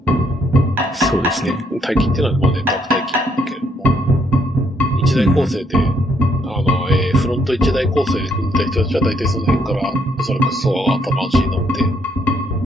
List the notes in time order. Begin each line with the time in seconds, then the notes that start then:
0.07 taiko, taiko low-mid, taiko mid, taiko high, high woodblock
0.18 taiko low-mid, taiko mid, taiko high
0.30 taiko low-mid, taiko mid
0.41 taiko low-mid, taiko mid, taiko high
0.53 taiko low-mid, taiko mid, taiko high, high woodblock
0.66 taiko high
0.77 taiko rim, taiko high
0.90 taiko high
1.01 taiko rim, taiko, taiko high, high woodblock
1.14 taiko high
1.25 taiko rim, taiko high, high woodblock
1.37 taiko high
1.48 taiko high, high woodblock
1.61 taiko high
1.72 taiko high
1.84 taiko high
1.95 taiko, taiko low-mid, taiko mid, taiko high, high woodblock
2.07 taiko low-mid, taiko mid, taiko high
2.19 taiko low-mid, taiko mid, taiko high
2.31 taiko low-mid, taiko mid, taiko high
2.43 taiko low-mid, taiko mid, taiko high, high woodblock
2.54 taiko high
2.66 taiko rim, taiko high
2.78 taiko high
2.90 taiko rim, taiko high, high woodblock
3.02 taiko high
3.14 taiko rim, taiko high
3.26 taiko high
3.38 taiko high, high woodblock
3.49 taiko high
3.62 taiko high
3.74 taiko high
3.85 taiko, taiko low-mid, taiko mid, taiko high, high woodblock
3.98 taiko high
4.08 taiko, taiko low-mid, taiko mid, taiko high
4.22 taiko high
4.32 taiko low-mid, taiko mid, taiko high, high woodblock
4.45 taiko high
4.55 taiko low-mid, taiko mid, taiko high
4.68 taiko high
4.79 taiko low-mid, taiko mid, taiko high, high woodblock
4.91 taiko low-mid, taiko mid, taiko high
5.02 taiko low-mid, taiko mid, taiko high, high woodblock
5.15 taiko high
5.26 taiko low-mid, taiko mid, taiko high, high woodblock
5.39 taiko high
5.50 taiko high
5.62 taiko high
5.73 taiko, taiko low-mid, taiko mid, taiko high, high woodblock
5.85 taiko low-mid, taiko mid
5.96 taiko low-mid, taiko mid, taiko high
6.08 taiko low-mid, taiko mid, taiko high
6.19 taiko low-mid, taiko mid, taiko high, high woodblock
6.32 taiko low-mid, taiko mid, taiko high
6.44 taiko high
6.55 taiko low-mid, taiko mid, taiko high
6.67 taiko low-mid, taiko mid, taiko high, high woodblock
6.90 taiko low-mid, taiko mid, taiko high, high woodblock
7.13 taiko, taiko low-mid, taiko mid, taiko high, high woodblock
7.25 taiko high
7.37 taiko low-mid, taiko mid, taiko high
7.49 taiko high
7.59 taiko, taiko low-mid, taiko high, high woodblock
7.85 taiko low-mid
7.96 taiko high, high woodblock
8.07 taiko low-mid, taiko high, high woodblock
8.20 taiko low-mid
8.31 taiko low-mid, high woodblock
8.42 taiko low-mid, taiko high
8.54 taiko low-mid, taiko high, high woodblock
8.66 taiko high
8.78 taiko low-mid
8.90 taiko high
9.01 taiko low-mid, taiko high, high woodblock
9.24 taiko low-mid, high woodblock
9.36 taiko high
9.47 taiko, taiko mid, taiko high, high woodblock
9.71 taiko mid
9.82 taiko high, high woodblock
9.94 taiko mid, taiko high, high woodblock
10.06 taiko mid
10.17 taiko mid, high woodblock
10.28 taiko mid, taiko high
10.39 taiko mid, taiko high, high woodblock
10.52 taiko high
10.64 taiko mid
10.75 taiko high
10.87 taiko mid, taiko high, high woodblock
11.10 taiko mid, high woodblock
11.21 taiko high
11.34 taiko, taiko low-mid, taiko high, high woodblock
11.46 taiko low-mid
11.57 taiko low-mid
11.69 taiko high, high woodblock
11.80 taiko low-mid, taiko high, high woodblock
12.04 high woodblock
12.16 taiko low-mid, taiko high
12.27 taiko low-mid, taiko high, high woodblock
12.39 taiko high
12.51 taiko low-mid
12.61 taiko high